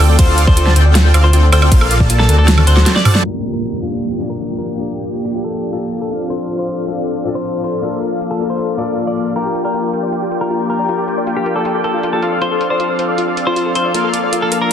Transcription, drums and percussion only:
0.19 kick, closed hi-hat, ride
0.38 closed hi-hat
0.47 kick
0.57 closed hi-hat
0.67 snare
0.76 closed hi-hat
0.95 snare, closed hi-hat
1.14 closed hi-hat, high woodblock
1.33 closed hi-hat
1.52 closed hi-hat, high woodblock
1.62 high woodblock
1.72 kick, closed hi-hat, ride
1.81 high woodblock
1.91 closed hi-hat
2.00 kick
2.10 closed hi-hat
2.20 snare
2.29 closed hi-hat
2.48 snare, closed hi-hat, high tom
2.58 high tom, high woodblock
2.67 closed hi-hat
2.77 snare
2.86 snare, closed hi-hat
2.96 snare
3.05 mid tom, open hi-hat, high woodblock
3.15 snare
3.24 closed hi-hat
3.63 closed hi-hat
4.01 closed hi-hat
4.20 closed hi-hat
4.39 closed hi-hat
4.58 closed hi-hat
4.77 closed hi-hat
4.96 closed hi-hat
5.16 closed hi-hat
5.35 closed hi-hat
5.54 closed hi-hat
5.73 closed hi-hat
5.92 closed hi-hat
6.11 closed hi-hat
6.30 closed hi-hat
6.49 closed hi-hat
6.68 closed hi-hat
6.88 closed hi-hat
7.07 closed hi-hat
7.26 closed hi-hat
7.45 closed hi-hat
7.64 closed hi-hat
7.83 closed hi-hat
8.02 closed hi-hat
8.21 closed hi-hat
8.40 closed hi-hat
8.59 closed hi-hat
8.79 closed hi-hat
8.98 closed hi-hat
9.17 closed hi-hat
9.36 closed hi-hat
9.55 closed hi-hat
9.74 closed hi-hat
9.93 closed hi-hat
10.12 closed hi-hat
10.31 closed hi-hat
10.51 closed hi-hat
10.70 closed hi-hat
10.89 closed hi-hat
11.08 closed hi-hat
11.27 closed hi-hat
11.46 closed hi-hat
11.65 closed hi-hat
11.84 closed hi-hat
12.03 closed hi-hat
12.22 closed hi-hat
12.42 closed hi-hat
12.61 closed hi-hat
12.80 closed hi-hat
12.99 closed hi-hat
13.18 closed hi-hat
13.37 closed hi-hat
13.56 closed hi-hat
13.75 closed hi-hat
13.94 closed hi-hat
14.14 closed hi-hat
14.33 closed hi-hat
14.52 closed hi-hat

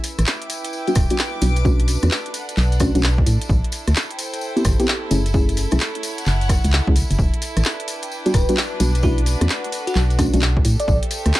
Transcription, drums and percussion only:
0.04 open hi-hat, tambourine
0.18 cross-stick, closed hi-hat, tambourine
0.26 clap, tambourine
0.42 closed hi-hat
0.50 open hi-hat, tambourine
0.64 closed hi-hat, tambourine
0.73 tambourine
0.87 closed hi-hat, tambourine
0.95 kick, cross-stick, open hi-hat, tambourine
1.10 closed hi-hat, tambourine
1.19 clap, tambourine
1.41 open hi-hat, tambourine
1.56 closed hi-hat, tambourine
1.65 kick, tambourine
1.80 closed hi-hat
1.88 open hi-hat, tambourine
2.02 cross-stick, closed hi-hat, tambourine
2.11 clap, tambourine
2.26 closed hi-hat
2.34 open hi-hat, tambourine
2.49 closed hi-hat, tambourine
2.57 clap, tambourine
2.72 closed hi-hat, tambourine
2.80 kick, cross-stick, open hi-hat, tambourine
2.95 closed hi-hat, tambourine
3.03 clap, tambourine
3.18 kick
3.26 open hi-hat, tambourine
3.41 closed hi-hat, tambourine
3.49 kick, tambourine
3.64 closed hi-hat
3.72 open hi-hat, tambourine
3.88 cross-stick, closed hi-hat, tambourine
3.95 clap, tambourine
4.11 closed hi-hat
4.19 open hi-hat, tambourine
4.34 closed hi-hat, tambourine
4.41 tambourine
4.57 closed hi-hat, tambourine
4.65 kick, cross-stick, open hi-hat, tambourine
4.80 closed hi-hat, tambourine
4.88 clap, tambourine
5.11 open hi-hat, tambourine
5.26 closed hi-hat, tambourine
5.34 kick, tambourine
5.49 closed hi-hat, tambourine
5.57 open hi-hat, tambourine
5.71 cross-stick, closed hi-hat, tambourine
5.80 clap, tambourine
5.95 closed hi-hat
6.03 open hi-hat, tambourine
6.18 closed hi-hat, tambourine
6.26 clap, tambourine
6.41 closed hi-hat, tambourine
6.49 kick, cross-stick, open hi-hat, tambourine
6.64 closed hi-hat, tambourine
6.73 clap, tambourine
6.87 kick
6.96 open hi-hat, tambourine
7.11 closed hi-hat, tambourine
7.19 kick, tambourine
7.34 closed hi-hat
7.42 open hi-hat, tambourine
7.57 cross-stick, closed hi-hat, tambourine
7.65 clap, tambourine
7.80 closed hi-hat
7.88 open hi-hat, tambourine
8.02 closed hi-hat, tambourine
8.12 tambourine
8.26 closed hi-hat, tambourine
8.34 kick, cross-stick, open hi-hat, tambourine
8.49 closed hi-hat, tambourine
8.57 clap, tambourine
8.80 open hi-hat, tambourine
8.95 closed hi-hat, tambourine
9.03 kick, tambourine
9.18 closed hi-hat
9.26 open hi-hat, tambourine
9.41 cross-stick, closed hi-hat, tambourine
9.49 clap, tambourine
9.64 closed hi-hat
9.72 open hi-hat, tambourine
9.87 closed hi-hat, tambourine
9.95 clap, tambourine
10.10 closed hi-hat, tambourine
10.19 kick, cross-stick, open hi-hat, tambourine
10.33 closed hi-hat, tambourine
10.42 clap, tambourine
10.57 kick
10.65 open hi-hat, tambourine
10.80 closed hi-hat, tambourine
10.88 kick, tambourine
11.03 closed hi-hat
11.11 open hi-hat, tambourine
11.26 cross-stick, closed hi-hat, tambourine
11.34 clap, tambourine

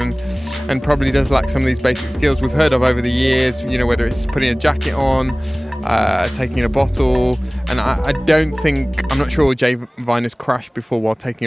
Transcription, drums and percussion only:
0.01 open hi-hat, low woodblock
0.11 open hi-hat
0.19 closed hi-hat
0.36 open hi-hat
0.47 low woodblock
0.51 clap, closed hi-hat, low woodblock
0.54 low woodblock
0.60 low woodblock
0.65 open hi-hat
0.82 kick
0.90 closed hi-hat
1.07 kick
1.25 kick, closed hi-hat
1.43 open hi-hat, low woodblock
1.54 open hi-hat
1.61 closed hi-hat
1.79 open hi-hat
1.97 clap, closed hi-hat
2.08 closed hi-hat
2.15 kick
2.25 kick
2.33 closed hi-hat
2.43 low woodblock
2.61 open hi-hat
2.68 closed hi-hat
2.86 open hi-hat, low woodblock
3.04 closed hi-hat
3.22 open hi-hat
3.33 low woodblock
3.40 clap, closed hi-hat
3.50 open hi-hat
3.68 kick
3.76 closed hi-hat
3.93 kick
4.11 kick, closed hi-hat
4.29 open hi-hat, low woodblock
4.40 open hi-hat
4.47 closed hi-hat
4.83 clap, closed hi-hat
4.93 closed hi-hat
5.00 kick
5.11 kick
5.18 closed hi-hat
5.29 low woodblock
5.47 open hi-hat
5.54 closed hi-hat
5.72 open hi-hat, low woodblock
5.83 open hi-hat
5.90 closed hi-hat
6.08 open hi-hat
6.19 low woodblock
6.26 clap, closed hi-hat
6.36 open hi-hat
6.54 kick
6.61 closed hi-hat
6.79 kick
6.97 kick, closed hi-hat
7.15 open hi-hat, low woodblock
7.26 open hi-hat
7.33 closed hi-hat
7.51 open hi-hat
7.69 clap, closed hi-hat
7.79 closed hi-hat
7.86 kick
7.97 kick
8.04 closed hi-hat
8.15 low woodblock
8.33 open hi-hat
8.40 closed hi-hat
8.58 open hi-hat, low woodblock
8.76 closed hi-hat
8.93 open hi-hat
9.04 low woodblock
9.11 clap, closed hi-hat
9.22 open hi-hat
9.39 kick

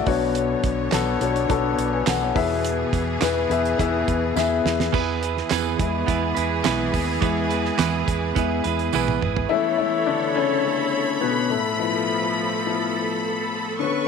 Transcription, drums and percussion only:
0.06 kick, open hi-hat
0.35 closed hi-hat
0.64 kick, closed hi-hat
0.92 snare, clap, closed hi-hat, tambourine
1.21 closed hi-hat
1.36 closed hi-hat
1.50 kick, closed hi-hat
1.79 closed hi-hat
2.07 snare, clap, closed hi-hat, tambourine
2.36 kick, open hi-hat
2.65 closed hi-hat
2.93 kick, closed hi-hat
3.21 snare, clap, closed hi-hat, tambourine
3.51 closed hi-hat
3.65 closed hi-hat
3.79 kick, closed hi-hat
4.08 kick, closed hi-hat
4.36 snare, tambourine
4.66 snare
4.80 snare
4.94 kick, crash
5.23 closed hi-hat
5.37 snare
5.50 snare, clap, closed hi-hat, tambourine
5.79 kick, closed hi-hat
6.08 kick, closed hi-hat
6.37 closed hi-hat
6.64 snare, clap, closed hi-hat, tambourine
6.94 kick, open hi-hat
7.22 kick, closed hi-hat
7.51 closed hi-hat
7.65 snare
7.79 snare, clap, closed hi-hat, tambourine
8.08 kick, closed hi-hat
8.36 kick, closed hi-hat
8.64 closed hi-hat
8.79 closed hi-hat
8.93 high tom, tambourine
9.08 mid tom
9.22 mid tom
9.36 floor tom

